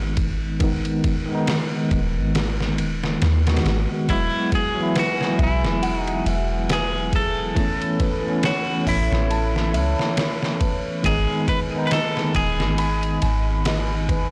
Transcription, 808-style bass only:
Already playing: G#1
1.91 D#1
2.17 G#1
2.79 D#1
3.22 D#2
3.65 G#1
4.09 E1
5.39 B1
5.63 E1
6.26 E1
8.87 A1
9.12 A1
9.73 C#2
11.04 G#1
12.35 D#1
12.60 G#1
13.23 G#1

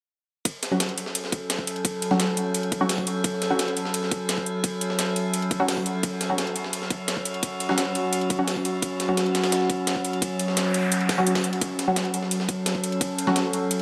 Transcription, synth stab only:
0.71 F#3 C#4 F#4
2.11 F#3 C#4 F#4
2.81 F#3 C#4 F#4
3.50 F#3 C#4 F#4
5.60 F#3 C#4 F#4
6.30 F#3 C#4 F#4
7.69 F#3 C#4 F#4
8.39 F#3 C#4 F#4
9.09 F#3 C#4 F#4
11.18 F#3 C#4 F#4
11.88 F#3 C#4 F#4
13.27 F#3 C#4 F#4

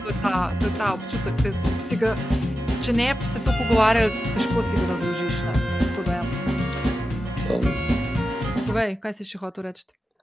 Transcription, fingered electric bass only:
0.10 A#1
0.35 A#1
0.50 F2
1.13 A#1
1.27 A#2
1.53 F2
2.05 A#1
2.31 C#2
2.82 A#1
3.20 A#1
3.46 A#1
3.61 D#2
3.72 G#1
3.87 A#1
4.25 A#1
4.51 A#1
4.65 F2
5.28 A#1
5.43 A#2
5.68 F2
6.21 A#1
6.46 C#2
6.99 A#1
7.36 A#1
7.63 A#1
7.77 D#2
7.89 G#1
8.04 A#1
8.42 A#1
8.56 muted fingered electric bass stroke
8.69 A#1

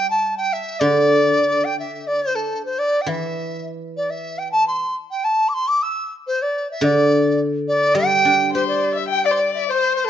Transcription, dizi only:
0.10 A5
0.37 G5
0.52 E5
0.79 D5
1.64 G5
1.79 E5
2.07 D5
2.22 C5
2.35 A4
2.65 C5
2.78 D5
3.01 G5
3.08 E5
3.96 D5
4.10 E5
4.38 G5
4.51 A5
4.67 C6
5.10 G5
5.24 A5
5.48 D6
5.53 C6
5.67 D6
5.82 E6
6.27 C5
6.42 D5
6.71 E5
6.83 D5
7.67 D5
7.95 G5
8.54 C5
8.67 D5
8.97 E5
9.10 G5
9.25 D5
9.54 E5
9.68 C5
9.95 C5
10.04 A4

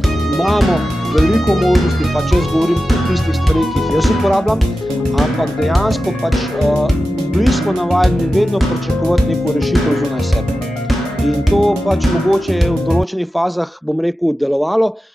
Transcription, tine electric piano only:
0.04 F4 F#4 G#4 C#5
1.47 F4 F#4 G#4 A#4
2.32 E4 G#4 A4 B4
3.75 E4 G#4 A4 B4 B5
4.04 G#5
4.32 E5
4.62 F4
4.81 G#4
4.89 C#3 G#3 C4
5.00 G#4
5.19 A#4
5.38 C#5
5.58 F5
5.76 D#5
5.96 C#5
6.15 C#5
6.33 A#4
6.52 G#4
6.71 F4
6.89 F3 F#3 C#4
8.03 C3 G3 B3 A#4
8.33 A4
8.90 C5
9.18 C#3 G#3 C4
9.47 A#4
9.62 G#4
10.04 C#5
10.19 A#4
10.32 C#5
10.61 D#5
10.76 F5
10.90 C#5
11.05 D#5
11.19 F5
11.46 F3 F#3 C#4
12.61 C3 G3 B3 A#4
12.76 C5
12.90 C#5

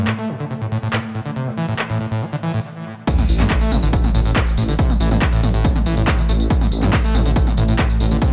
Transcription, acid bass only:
0.07 A2
0.18 A3
0.29 A2
0.40 D3
0.50 C3
0.61 A2
0.72 A2
0.83 A2
0.93 A2
1.14 A2
1.25 D3
1.36 C3
1.47 A2
1.57 E3
1.68 A2
1.90 A2
2.00 A2
2.11 A2
2.22 A3
2.32 D3
2.43 E3
2.54 A2
3.07 A2
3.18 A2
3.40 G2
3.50 A2
3.61 A3
3.72 A2
3.83 D3
3.93 C3
4.04 A2
4.15 A2
4.25 A2
4.36 A2
4.57 A2
4.68 D3
4.79 C3
4.90 A2
5.00 E3
5.11 A2
5.33 A2
5.43 A2
5.54 A2
5.65 A3
5.76 D3
5.86 E3
5.97 A2
6.07 A2
6.18 D3
6.29 A3
6.50 A2
6.61 A2
6.83 G2
6.93 A2
7.04 A3
7.15 A2
7.26 D3
7.36 C3
7.47 A2
7.57 A2
7.68 A2
7.79 A2
8.00 A2
8.11 D3
8.22 C3

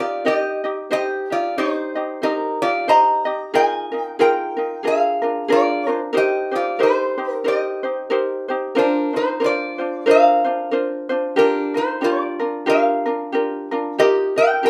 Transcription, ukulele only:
0.00 D#4 G4
0.25 D#4 G4 A#4 D#5
0.64 D#4 G4 D#5
0.91 D#4 G4 C5 D#5
1.30 D#4 G4
1.58 D#4 G4 C5 D#5
1.95 D#4 G4 D#5
2.22 D#4 G4 C5 D#5
2.62 D#4 G4
2.88 D#4 G4 C5 D#5
3.25 D#4 G4 D#5
3.54 D#4 F4 G#4 A#4
3.92 D#4 F4 A#4
4.19 D#4 F4 G#4 A#4
4.57 D#4 F4 A#4
4.83 D4 F4 G#4 A#4
5.22 D4 F4 A#4
5.48 D4 F4 G#4 A#4
5.87 D4 F4 A#4
6.13 D#4 G4 A#4 C5
6.51 D#4 G4 C5
6.79 D#4 G4 A#4 C5
7.18 D#4 G4 C5
7.44 D#4 G4 A#4 C5
7.83 D#4 G4 C5
8.10 D#4 G4 A#4 C5
8.48 D#4 G4 C5
8.75 D4 F4 A#4 C5
9.13 F4 C5
9.40 D4 F4 A#4 C5
9.78 D4 F4 C5
10.06 D4 F4 A#4 C5
10.44 D4 F4 C5
10.71 D4 F4 A#4 C5
11.09 D4 F4 C5
11.36 D4 F4 G4 A#4
11.74 F4 A#4
12.01 D4 F4 G4 A#4
12.39 D4 F4 A#4
12.66 D4 F4 G4 A#4
13.06 D4 F4 A#4
13.32 D4 F4 G4 A#4
13.71 D4 F4 A#4
13.98 D#4 F4 G4 A#4
14.36 D#4 F4 A#4
14.63 D#4 F4 G4 A#4

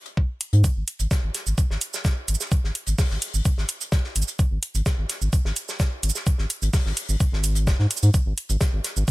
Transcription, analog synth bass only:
0.53 G#2
0.76 G#1
1.00 G#1
1.23 G#1
1.47 G#1
1.70 G#1
2.28 G#1
2.64 G#1
2.87 G#1
3.11 G#1
3.34 G#1
3.58 G#1
4.16 G#1
4.51 G#1
4.75 G#1
4.98 G#1
5.22 G#1
5.45 G#1
6.03 G#1
6.39 G#1
6.62 G#1
6.86 G#1
7.09 G#1
7.32 G#1
7.67 F#1
7.79 G#2
8.03 G#2
8.26 G#1
8.50 G#1
8.73 G#1
8.97 G#1

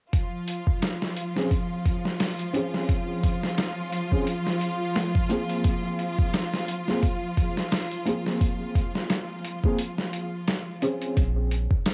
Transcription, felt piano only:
1.36 C4 C#4 G#4
2.53 C4 C#4 G#4
4.12 C4 C#4 G#4
5.29 A#3 C4 G#4
6.88 A#3 C4 G#4
8.05 A#3 C4 G#4
9.63 A#3 C4 G#4
10.82 C4 C#4 G#4

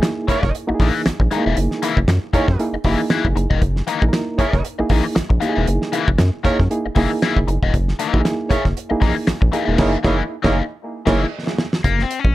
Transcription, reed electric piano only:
Already playing: A#3 D#4 E4 G#4
0.67 A#3 D#4 E4 F#4
0.74 G#4
1.31 G#3 D#4 E4 G#4
1.37 A#3
2.34 A#3 D#4 E4 G#4
2.59 A#3 D#4 E4 G#4
2.85 A#3 D#4 E4 G4
2.92 G#4
4.02 A#3 D#4 E4 G#4
4.09 A#4
4.79 A#3 D#4 E4 G#4
5.42 A#3 D#4 E4 G4
5.49 G#4
6.45 A#3 D#4 E4 G#4
6.70 A#3 D#4 E4 G#4
6.96 A#3 D#4 E4 G#4
8.14 A#3 D#4 E4 F#4
8.20 G#4
8.91 A#3 D#4 E4 G#4
9.53 A#3 D#4 E4 G#4
9.78 A#3 D#4 E4 G#4
10.04 A#3 D#4 E4 G#4
10.45 A#3 D#4 E4 G#4
11.07 A#3 D#4 E4 G#4

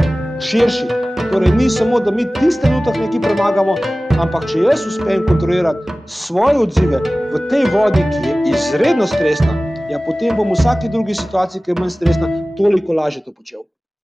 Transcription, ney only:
0.00 C5
0.58 B4
0.87 B4
1.47 A4
1.76 B4
2.33 C5
2.63 D5
3.22 D5
3.38 D5
3.82 C5
4.11 B4
4.41 A4
4.71 A4 A#4
6.76 A#4
6.81 A4
7.06 B4
7.95 D5
8.25 E5
8.52 D5
8.83 C5
9.11 E5
9.16 D5
9.42 E5
12.06 E5

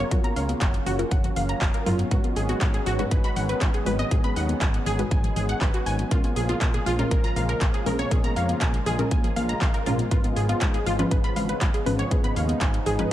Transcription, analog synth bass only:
0.11 F#2
0.36 C#2
0.61 F#1
0.86 F#1
1.11 F#1
1.36 F#1
1.61 F#1
1.86 F#1
2.11 G#1
2.36 G#1
2.61 G#2
2.86 G#1
3.11 G#1
3.36 G#1
3.61 G#1
3.86 G#1
4.11 G#2
4.36 D#2
4.61 G#1
4.86 G#1
5.11 G#1
5.36 G#1
5.61 G#1
5.86 G#1
6.11 A#1
6.36 A#1
6.61 A#2
6.86 A#1
7.11 A#1
7.36 A#1
7.61 A#1
7.86 A#1
8.11 A#2
8.36 F2
8.61 A#1
8.86 A#1
9.11 A#1
9.36 A#1
9.61 A#1
9.86 A#1
10.11 G#1
10.36 G#1
10.61 G#2
10.86 G#1
11.11 G#1
11.36 G#1
11.61 G#1
11.86 G#1
12.11 G#2
12.36 D#2
12.61 G#1
12.86 G#1

